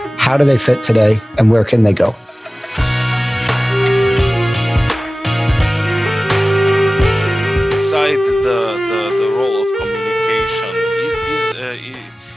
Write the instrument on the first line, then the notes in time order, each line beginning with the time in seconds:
viola
0.05 D#4
3.69 G4
4.36 F4
4.57 D#4
5.86 F4
6.06 A4
6.26 G4
7.04 A4
7.26 F4
7.45 G4
8.67 F4
9.10 G4
9.74 A#4
9.94 A4
10.73 A#4
11.14 A4